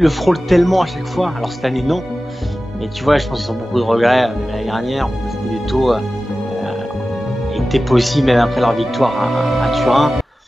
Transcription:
0.00 2.39 B1 soft
0.00 2.39 B2 soft
0.00 0.45 C4 soft
0.00 2.39 D4 soft
0.00 1.11 F#4 medium
0.00 1.15 A4 medium
0.00 2.39 B4 soft
0.00 2.39 F#5 soft
0.00 0.45 C6 soft
0.00 0.40 D6 soft
0.00 0.40 D#6 soft
0.18 0.37 B2 medium
0.40 1.43 D6 soft
0.49 0.69 B2 medium
0.49 taiko medium
0.81 1.01 B2 soft
1.13 1.34 B2 medium
1.13 1.78 F#4 soft
1.13 3.03 B4 soft
1.13 1.79 B4 medium
1.47 1.66 B2 soft
1.78 1.98 B2 medium
1.78 2.41 B4 medium
1.78 2.42 D5 medium
1.78 taiko medium
2.10 2.30 B3 medium
2.41 7.59 G#1 soft
2.41 2.61 G#2 medium
2.41 7.59 G#2 soft
2.41 7.55 B3 medium
2.41 7.55 G#4 medium
2.41 3.69 B4 medium
2.41 3.73 D#5 medium
2.41 7.55 G#5 medium
2.41 taiko medium
2.75 2.94 G#2 medium
3.06 3.26 G#2 medium
3.06 taiko medium
3.39 3.58 G#2 medium
3.39 5.29 C#5 soft
3.71 3.91 G#2 medium
3.71 5.02 D#4 medium
3.71 4.73 G#4 medium
4.04 4.24 G#2 medium
4.36 4.55 G#2 medium
4.36 6.26 B4 soft
4.36 taiko medium
4.67 4.87 G#3 medium
5.01 5.20 G#2 medium
5.01 6.28 G#4 medium
5.01 6.32 B4 medium
5.01 taiko medium
5.33 5.52 G#2 medium
5.65 5.84 G#2 medium
5.65 taiko medium
5.97 6.17 G#2 medium
6.29 6.49 G#2 medium
6.29 6.93 A#4 medium
6.29 6.93 C#5 medium
6.62 6.82 G#2 medium
6.93 7.14 G#2 medium
6.93 7.58 A#4 medium
6.93 7.60 C#5 loud
6.93 taiko low-mid medium
7.10 taiko high medium
7.26 7.47 G#3 medium
7.26 taiko mid medium
7.43 taiko low medium
7.58 10.21 B1 medium
7.58 7.78 B2 medium
7.58 8.52 B2 medium
7.58 10.21 B2 medium
7.58 10.21 D4 medium
7.58 7.91 F#4 medium
7.58 7.92 B4 medium
7.58 10.21 D5 medium
7.58 10.21 F#5 medium
7.58 10.21 B5 medium
7.58 10.21 D6 medium
7.58 taiko loud
7.91 8.10 B2 medium
7.91 8.89 B4 medium
7.91 8.88 D5 loud
8.23 8.43 B2 medium
8.23 taiko medium
8.56 8.75 B2 medium
8.87 9.08 B2 medium
8.87 10.17 C5 loud
8.87 10.17 E5 loud
8.87 10.21 B5 medium
9.21 9.40 B2 medium
9.52 9.72 B2 medium
9.52 taiko medium
9.84 10.05 B3 medium
9.84 10.21 D5 medium
10.15 10.21 B4 loud
10.15 10.21 D5 loud
10.15 taiko medium

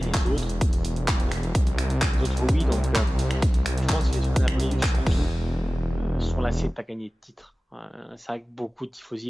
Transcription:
0.00 1.53 E1 medium
0.00 closed hi-hat soft
0.14 kick loud
0.14 clap loud
0.14 closed hi-hat medium
0.26 closed hi-hat soft
0.38 open hi-hat medium
0.49 closed hi-hat soft
0.61 kick loud
0.61 closed hi-hat medium
0.73 closed hi-hat soft
0.85 open hi-hat loud
0.96 closed hi-hat soft
1.08 kick loud
1.08 clap loud
1.08 closed hi-hat medium
1.20 closed hi-hat soft
1.32 finger snap medium
1.32 open hi-hat medium
1.43 closed hi-hat soft
1.55 5.06 C2 medium
1.55 kick loud
1.55 closed hi-hat loud
1.67 closed hi-hat soft
1.78 finger snap medium
1.78 open hi-hat loud
1.90 closed hi-hat soft
2.02 kick loud
2.02 clap loud
2.02 closed hi-hat loud
2.14 closed hi-hat soft
2.25 open hi-hat medium
2.37 closed hi-hat soft
2.49 kick loud
2.49 closed hi-hat loud
2.60 closed hi-hat soft
2.72 open hi-hat loud
2.84 closed hi-hat soft
2.95 kick loud
2.95 clap loud
2.95 closed hi-hat loud
3.07 closed hi-hat soft
3.19 open hi-hat medium
3.31 finger snap medium
3.31 closed hi-hat soft
3.42 kick loud
3.42 closed hi-hat loud
3.54 closed hi-hat soft
3.66 finger snap medium
3.66 open hi-hat loud
3.78 closed hi-hat soft
3.89 kick loud
3.89 clap loud
3.89 closed hi-hat loud
4.01 closed hi-hat soft
4.13 open hi-hat medium
4.24 closed hi-hat soft
4.36 kick loud
4.36 closed hi-hat loud
4.48 finger snap medium
4.48 closed hi-hat soft
4.60 open hi-hat loud
4.71 closed hi-hat soft
4.83 kick loud
4.83 clap loud
4.83 closed hi-hat medium
4.95 closed hi-hat soft
5.06 6.67 E1 loud
5.06 kick loud
5.06 crash medium

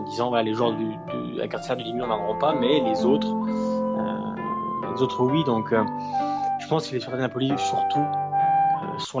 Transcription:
0.00 2.10 D2 soft
0.00 0.90 C4 soft
0.00 0.61 D4 soft
0.00 0.53 E4 soft
0.00 1.10 A5 medium
0.60 2.10 E3 soft
0.60 2.10 F3 soft
0.60 3.41 D4 soft
1.07 2.92 D5 soft
1.56 3.23 F5 soft
1.56 2.05 F5 medium
2.02 4.88 F2 soft
2.02 2.64 A5 medium
2.50 4.88 C3 soft
2.62 2.75 B5 medium
2.73 2.85 A5 medium
2.84 2.96 G5 medium
2.95 6.31 A3 soft
2.95 3.01 A5 medium
3.02 3.43 A5 medium
3.41 4.36 B5 medium
3.41 3.46 C6 medium
3.47 5.80 C4 soft
4.37 6.89 F4 soft
4.37 4.82 C6 medium
4.81 7.48 G2 medium
4.81 5.72 B5 medium
5.28 7.55 D3 soft
5.70 6.14 A5 medium
5.75 8.85 B3 soft
6.12 6.38 G5 medium
6.19 8.99 D4 medium
6.37 6.57 G5 medium
6.37 6.40 A5 medium
6.57 6.61 F5 medium
6.57 6.60 G5 medium
7.01 7.44 E5 medium
7.09 9.05 E4 medium
7.42 8.30 G5 loud
7.49 9.05 G2 medium
7.94 9.05 D3 medium
8.31 8.76 G5 medium
8.39 9.05 E3 medium
8.74 9.05 B5 loud
8.74 8.78 C6 medium
8.82 9.05 G3 medium

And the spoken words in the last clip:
disant voilà, les joueurs du, de la carte du Lignon n'en pas, mais les autres, euh, les autres oui. Donc, euh, je pense que les supporters de Napoli surtout sont